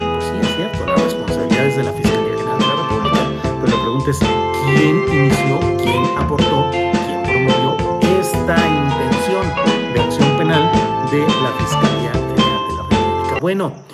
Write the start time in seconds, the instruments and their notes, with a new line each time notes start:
Already playing: fingered electric bass E1, reed electric piano E3 B3 E4 G#4 B4, horn section G#3 B3 E4 B4, clean electric guitar G#4
0.20 closed hi-hat
0.42 clean electric guitar B4, snare, closed hi-hat
0.73 fingered electric bass E1, kick, closed hi-hat
0.85 fingered electric bass A#1, clean electric guitar C#5
0.96 reed electric piano B3 E4 G#4 B4, clean electric guitar B4, snare, closed hi-hat
1.28 fingered electric bass G#1, reed electric piano B3 E4 G#4 B4, kick, closed hi-hat
1.39 closed hi-hat
1.49 fingered electric bass G#1, clean electric guitar G#4, snare, closed hi-hat
1.83 fingered electric bass G1, closed hi-hat
1.94 fingered electric bass G#1
2.04 fingered electric bass A1, reed electric piano A2 C4 E4 G4 G#4, horn section A3 C4 G4 C5, violin section A4 A5, clean electric guitar A4, kick, snare, closed hi-hat
2.12 reed electric piano A4
2.37 closed hi-hat
2.59 clean electric guitar C5, snare, closed hi-hat
2.76 snare
2.90 fingered electric bass A1, kick, closed hi-hat
3.02 fingered electric bass D2, clean electric guitar D5
3.11 reed electric piano C4 E4 G4 A4, snare, closed hi-hat
3.16 clean electric guitar E5
3.44 fingered electric bass C2, reed electric piano C4 E4 G4 A4, kick, closed hi-hat
3.66 fingered electric bass C2, snare, closed hi-hat
3.72 clean electric guitar C5
4.00 fingered electric bass D#1, closed hi-hat
4.11 fingered electric bass E1
4.21 fingered electric bass F1, horn section A3 C4 G4 C5, reed electric piano C4 F4 G4 A4, violin section C5 C6, kick, snare, closed hi-hat
4.25 clean electric guitar A4
4.54 closed hi-hat
4.68 clean electric guitar G4
4.75 snare, closed hi-hat
5.07 fingered electric bass F1, kick, closed hi-hat
5.11 clean electric guitar G4
5.18 fingered electric bass A1
5.30 reed electric piano C4 F4 G4 A4, clean electric guitar F4, kick, snare, closed hi-hat
5.46 closed hi-hat
5.62 fingered electric bass G1, reed electric piano C4 F4 G4 A4, kick, closed hi-hat
5.84 fingered electric bass G1, clean electric guitar C5, snare
6.03 snare
6.16 fingered electric bass D#1
6.21 floor tom
6.27 fingered electric bass E1
6.38 fingered electric bass F1, horn section F3 A3 C4 A4, reed electric piano C4 F4 A4 B4, violin section A4 A5, clean electric guitar A4, kick, snare, closed hi-hat
6.46 reed electric piano C5
6.72 clean electric guitar F4, closed hi-hat
6.93 snare, closed hi-hat
7.24 fingered electric bass F1, clean electric guitar G4, kick, closed hi-hat
7.37 fingered electric bass A#1
7.46 fingered electric bass A1, reed electric piano C4 F4 A4 C5, clean electric guitar A4, snare, closed hi-hat
7.78 reed electric piano C4 F4 A4 A#4, kick, closed hi-hat
7.86 reed electric piano C5
7.90 fingered electric bass A1
8.01 fingered electric bass F1, clean electric guitar G#4, snare, closed hi-hat
8.33 fingered electric bass E1, reed electric piano E3 B3 E4 G4 B4, horn section G#3 B3 E4 B4, violin section G#4 G#5, kick, closed hi-hat
8.40 reed electric piano G#4
8.44 fingered electric bass D#1
8.56 fingered electric bass E1, clean electric guitar G#4, snare, closed hi-hat
8.89 clean electric guitar A#4, closed hi-hat
9.11 clean electric guitar B4, snare, closed hi-hat
9.28 snare
9.42 fingered electric bass E1, kick, closed hi-hat
9.53 fingered electric bass A#1
9.57 clean electric guitar C#5
9.63 reed electric piano B3 E4 G#4 B4, clean electric guitar B4, snare, closed hi-hat
9.96 fingered electric bass G#1, reed electric piano B3 E4 G#4 B4, clean electric guitar A#4, kick, closed hi-hat
10.19 fingered electric bass G#1, clean electric guitar G#4, snare, closed hi-hat
10.26 violin section G#3 G#4
10.35 violin section A#3 A#4
10.44 violin section B3 B4, clean electric guitar G#4
10.51 fingered electric bass G1, violin section C#4 C#5, clean electric guitar A4, closed hi-hat
10.57 violin section D#4 D#5
10.62 fingered electric bass G#1, violin section E4 E5
10.68 violin section F#4 F#5
10.72 fingered electric bass A1, reed electric piano A2 C4 E4 G4 A4, horn section A3 C4 G4 C5, violin section A4 A5, kick, snare, closed hi-hat
11.07 closed hi-hat
11.28 clean electric guitar C5, snare, closed hi-hat
11.45 snare
11.59 fingered electric bass A1, kick, closed hi-hat
11.70 fingered electric bass D2, clean electric guitar D5
11.81 reed electric piano C4 E4 G4 A4, clean electric guitar E5, snare, closed hi-hat
11.99 closed hi-hat
12.14 fingered electric bass C2, reed electric piano C4 E4 G4 A4, kick, closed hi-hat
12.36 fingered electric bass C2, clean electric guitar C5, snare, closed hi-hat
12.69 fingered electric bass D#1, closed hi-hat
12.80 fingered electric bass E1
12.90 fingered electric bass F1, horn section A3 C4 G4 C5, reed electric piano C4 F4 G4 A4, clean electric guitar A4, violin section C5 C6, kick, snare, closed hi-hat
13.24 closed hi-hat